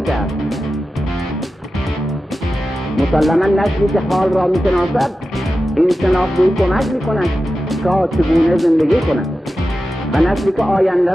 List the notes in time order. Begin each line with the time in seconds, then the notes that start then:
0.06 D2 D3 A3, kick, closed hi-hat
0.17 D2 D3 A3
0.27 D2 D3 A3, closed hi-hat
0.39 D2 D3 A3
0.50 D2 D3 A3, snare, closed hi-hat
0.61 D2 D3 A3
0.74 closed hi-hat
0.96 D2 D3 A3, kick, closed hi-hat
1.06 F2 F3 C4 F4
1.20 closed hi-hat
1.29 D2 D3 A3
1.40 muted fingered electric bass stroke, muted distorted electric guitar stroke, snare, closed hi-hat
1.62 muted fingered electric bass stroke, muted distorted electric guitar stroke, closed hi-hat
1.74 C2 C3 G3, kick
1.86 D2 D3 A3, kick, closed hi-hat
1.96 D2 D3 A3
2.09 closed hi-hat
2.30 muted fingered electric bass stroke, muted distorted electric guitar stroke, snare, closed hi-hat
2.41 F2 F3 C4, kick
2.52 C2 C3 G3 C4, closed hi-hat
2.76 closed hi-hat
2.86 D2 D3 A3
2.98 F2 F3 C4, kick, closed hi-hat
3.08 D2 D3 A3
3.20 D2 D3 A3, snare, closed hi-hat
3.32 muted distorted electric guitar stroke, muted fingered electric bass stroke
3.42 D2 D3 A3, closed hi-hat
3.64 D2 D3 A3, kick, closed hi-hat
3.76 D2 D3 A3
3.87 D2 D3 A3, closed hi-hat
3.98 D2 D3 A3
4.09 D2 D3 A3, snare, closed hi-hat
4.20 D2 D3 A3
4.33 closed hi-hat
4.54 D2 D3 A3, kick, closed hi-hat
4.65 F2 F3 C4 F4
4.78 closed hi-hat
4.88 D2 D3 A3
4.99 muted distorted electric guitar stroke, muted fingered electric bass stroke, snare, closed hi-hat
5.22 muted distorted electric guitar stroke, muted fingered electric bass stroke, closed hi-hat, high tom
5.33 C2 C3 G3, snare
5.44 D2 D3 A3, kick, closed hi-hat
5.55 D2 D3 A3
5.68 closed hi-hat
5.90 muted distorted electric guitar stroke, muted fingered electric bass stroke, snare, closed hi-hat
6.01 F2 F3 C4, kick
6.12 C2 C3 G3 C4, closed hi-hat
6.36 closed hi-hat
6.45 D2 D3 A3
6.57 F2 F3 C4, kick, closed hi-hat
6.69 D2 D3 A3
6.79 D2 D3 A3, snare, closed hi-hat
6.90 muted distorted electric guitar stroke, muted fingered electric bass stroke
7.01 D2 D3 A3, closed hi-hat
7.23 D2 D3 A3, kick, closed hi-hat
7.35 D2 D3 A3
7.46 D2 D3 A3, closed hi-hat
7.57 D2 D3 A3
7.67 D2 D3 A3, snare, closed hi-hat
7.78 D2 D3 A3
7.92 closed hi-hat
8.11 D2 D3 A3, kick, closed hi-hat
8.23 F2 F3 C4 F4
8.36 closed hi-hat
8.46 D2 D3 A3
8.56 muted distorted electric guitar stroke, muted fingered electric bass stroke, snare, closed hi-hat
8.79 muted distorted electric guitar stroke, muted fingered electric bass stroke, closed hi-hat
8.89 C2 C3 G3, kick
9.01 D2 D3 A3, kick, closed hi-hat
9.13 D2 D3 A3
9.24 closed hi-hat
9.46 muted distorted electric guitar stroke, muted fingered electric bass stroke, snare, closed hi-hat
9.57 F2 F3 C4, kick
9.68 C2 C3 G3 C4, closed hi-hat
9.92 closed hi-hat
10.02 D2 D3 A3
10.12 F2 F3 C4, kick, closed hi-hat
10.24 D2 D3 A3
10.35 D2 D3 A3, snare, closed hi-hat
10.46 muted distorted electric guitar stroke, muted fingered electric bass stroke
10.57 D2 D3 A3, closed hi-hat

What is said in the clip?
کرد. مسلما نسلی که حال را می‌شناسد این شناخت به او کمک می‌کند تا چگونه زندگی کند. و نسلی که آینده